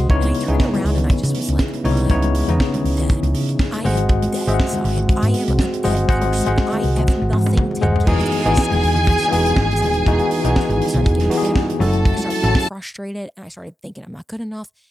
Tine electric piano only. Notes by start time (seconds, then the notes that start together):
Already playing: G#3 G#4 C5 D#5 F#5 C6 D#6
0.09 C#3 B3 D#4 E4 C#5
0.47 C#3 B3 D#4 E4 G#4
1.84 C#3 B3 D#4 E4 C#5
2.10 C#3 B3 D#4 E4 C#5
2.48 C#3 B3 D#4 E4 D#5
3.84 G#3 G#4 C5 D#5 F#5
4.47 G#3 G#4 C5 D#5 E5
4.54 F#5
5.83 G#3 G#4 C5 D#5 F#5
6.08 G#3 G#4 C5 D#5 F#5
6.47 G#3 G#4 C5 D#5 F#5
7.81 G#3 G#4 C5 D#5 F#5
8.07 E3 B3 D#4 F#4 G#4
8.45 E3 B3 D#4 F#4 G#4
9.31 E3 B3 D#4 F#4 G#4
10.07 E3 B3 D#4 F#4 G#4
10.44 E3 B3 D#4 F#4 G#4
11.30 E3 B3 D#4 F#4 G4
11.37 G#4
11.79 F#3 C#4 E4 F#4 A4
12.42 F#3 C#4 E4 F#4 A4